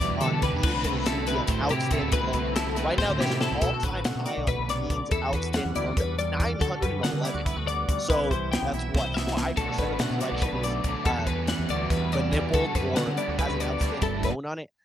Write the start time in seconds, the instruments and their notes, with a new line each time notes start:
Already playing: clean electric guitar E2 E3 G3 D4
0.00 clean electric guitar B2 D5, overdriven electric guitar E3 G3 B3 E4, snare
0.10 fingered electric bass E2
0.21 fingered electric bass D3, overdriven electric guitar E3 G3 B3 E4, clean electric guitar D4 A4, closed hi-hat
0.42 overdriven electric guitar E3 G3 B3 E4, clean electric guitar G4 B4, kick, snare, closed hi-hat
0.53 fingered electric bass E2
0.63 fingered electric bass D2, overdriven electric guitar D3 A3 C4 F#4, clean electric guitar D3 B4, kick, crash
0.74 fingered electric bass C2
0.84 clean electric guitar A3, overdriven electric guitar A3 C4 F#4, kick, closed hi-hat
1.05 overdriven electric guitar D3 A3 C4 F#4, clean electric guitar E4 A4, snare, closed hi-hat
1.26 overdriven electric guitar D3 A3 C4 F#4, clean electric guitar C4 B4, closed hi-hat
1.47 fingered electric bass A1, clean electric guitar A2 C5, overdriven electric guitar D3 A3 C4 F#4, kick, closed hi-hat
1.59 fingered electric bass D2
1.69 fingered electric bass C3, overdriven electric guitar D3 A3 C4 F#4, clean electric guitar E4 G4, closed hi-hat
1.91 overdriven electric guitar D3 A3 C4 F#4, clean electric guitar E4 A4, kick, closed hi-hat
2.02 fingered electric bass D2
2.12 fingered electric bass D2, overdriven electric guitar D3 A3 C4 F#4, clean electric guitar D3 B4, kick, closed hi-hat
2.23 fingered electric bass C2
2.33 clean electric guitar A3, overdriven electric guitar A3 C4 F#4, kick, closed hi-hat
2.54 overdriven electric guitar D3 A3 C4 F#4, clean electric guitar E4 A4, snare, closed hi-hat
2.75 overdriven electric guitar D3 A3 C4 F#4, clean electric guitar C4 B4, closed hi-hat
2.96 fingered electric bass A1, clean electric guitar A2 C5, overdriven electric guitar D3 A3 C4 F#4, kick, snare
3.09 fingered electric bass D2
3.18 fingered electric bass C3, overdriven electric guitar D3 A3 C4 F#4, clean electric guitar E4 G4, snare
3.30 snare
3.39 overdriven electric guitar D3 A3 C4 F#4, clean electric guitar E4 A4, snare
3.51 fingered electric bass C2
3.61 fingered electric bass B1, clean electric guitar B2 E4 A4, kick, closed hi-hat
3.73 clean electric guitar F#4
3.83 fingered electric bass A1, clean electric guitar D3 B4, kick, closed hi-hat
4.04 fingered electric bass B2, clean electric guitar A3 F#5, snare, closed hi-hat
4.16 fingered electric bass B2
4.26 clean electric guitar F#4 D5, closed hi-hat
4.38 fingered electric bass B1
4.47 clean electric guitar B2 B4, kick, closed hi-hat
4.59 fingered electric bass B1
4.69 clean electric guitar C3 D5, snare, closed hi-hat
4.90 fingered electric bass B1, clean electric guitar D3, kick, closed hi-hat
5.11 clean electric guitar E2 E4 A4, fingered electric bass E2, kick, closed hi-hat
5.22 clean electric guitar F#4
5.32 clean electric guitar E3 B4, kick, closed hi-hat
5.53 clean electric guitar G3 F#5, snare, closed hi-hat
5.65 fingered electric bass E2
5.75 fingered electric bass D2, clean electric guitar E4 D5, closed hi-hat
5.86 clean electric guitar F#4
5.97 fingered electric bass E2, clean electric guitar D4 B4, kick, closed hi-hat
6.18 clean electric guitar G3 D5, closed hi-hat
6.39 clean electric guitar E3, kick, closed hi-hat
6.60 fingered electric bass D2, clean electric guitar D3 F#4 A4, kick, closed hi-hat
6.82 fingered electric bass F#2, clean electric guitar G3 B4, kick, closed hi-hat
7.03 fingered electric bass D3, clean electric guitar B3 F#5, snare, closed hi-hat
7.13 fingered electric bass D3
7.24 clean electric guitar E4 D5, snare, closed hi-hat
7.34 fingered electric bass D2, clean electric guitar F#4
7.45 clean electric guitar E4 B4, kick, closed hi-hat
7.56 fingered electric bass D2, clean electric guitar F#4
7.67 clean electric guitar B3 D5, closed hi-hat
7.88 fingered electric bass D2, clean electric guitar G3, kick, closed hi-hat
8.10 fingered electric bass C2, clean electric guitar C3 E4 B4, kick, closed hi-hat
8.31 clean electric guitar E3 C5, kick, closed hi-hat
8.52 clean electric guitar B3 G5, snare, closed hi-hat
8.62 fingered electric bass C2
8.72 fingered electric bass B1, clean electric guitar E4 E5, closed hi-hat
8.94 fingered electric bass C2, clean electric guitar C4 C5, kick, snare
9.14 clean electric guitar B3 E5, snare
9.27 snare
9.37 clean electric guitar E3, snare
9.57 fingered electric bass B1, overdriven electric guitar B2 F#3 B3 D4, clean electric guitar B2 D3 A3 D4 A4, kick, closed hi-hat
9.61 clean electric guitar F#4
9.78 fingered electric bass A1, clean electric guitar D3 B4, kick, snare, closed hi-hat
9.99 fingered electric bass B2, overdriven electric guitar B2 F#3 B3 D4, clean electric guitar A3 F#5, snare, closed hi-hat
10.11 fingered electric bass B2
10.21 overdriven electric guitar F#3 B3 D4, clean electric guitar F#4 D5, closed hi-hat
10.32 fingered electric bass B1
10.42 clean electric guitar D4 B4, kick, closed hi-hat
10.53 fingered electric bass B1
10.63 clean electric guitar A3 D5, closed hi-hat
10.83 fingered electric bass B1, overdriven electric guitar B2 F#3 B3 D4, clean electric guitar D3, kick, closed hi-hat
11.05 fingered electric bass E2, clean electric guitar E2 E4 A4, overdriven electric guitar E3 G3 B3 E4, kick, closed hi-hat
11.18 clean electric guitar F#4
11.27 clean electric guitar E3 B4, kick, closed hi-hat
11.47 overdriven electric guitar E3 G3 B3 E4, clean electric guitar G3 F#5, snare, closed hi-hat
11.59 fingered electric bass E2
11.69 fingered electric bass D2, overdriven electric guitar G3 B3 E4, clean electric guitar F#4 D5, closed hi-hat
11.90 fingered electric bass E2, clean electric guitar D4 B4, kick, snare, closed hi-hat
12.12 clean electric guitar G3 D5, closed hi-hat
12.32 overdriven electric guitar E3 G3 B3 E4, clean electric guitar E3, kick, closed hi-hat
12.53 fingered electric bass D2, overdriven electric guitar D3 G3 B3 D4, clean electric guitar D3 F#4 A4, kick, closed hi-hat
12.75 fingered electric bass F#2, clean electric guitar G3 B4, kick, closed hi-hat
12.95 overdriven electric guitar D3 G3 B3 D4, fingered electric bass D3, clean electric guitar B3 F#5, snare, closed hi-hat
13.07 fingered electric bass D3
13.17 overdriven electric guitar G3 B3 D4, clean electric guitar E4 D5, closed hi-hat
13.28 fingered electric bass D2, clean electric guitar F#4
13.39 clean electric guitar E4 B4, kick, closed hi-hat
13.49 fingered electric bass D2, clean electric guitar F#4
13.59 clean electric guitar B3 D5, closed hi-hat
13.80 fingered electric bass D2, overdriven electric guitar D3 G3 B3 D4, clean electric guitar G3, kick, snare, closed hi-hat
14.01 fingered electric bass G1, clean electric guitar G2 E4 A4, overdriven electric guitar G2 D3 G3 B3 D4, kick, closed hi-hat
14.23 clean electric guitar D3 B4, kick, snare, closed hi-hat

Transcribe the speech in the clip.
on Beans and Azuki on outstanding loans. Right now, there's an all time high on Beans outstanding loans at 911. So that's what 5% of the collection is uh, benippled or has an outstanding loan on it.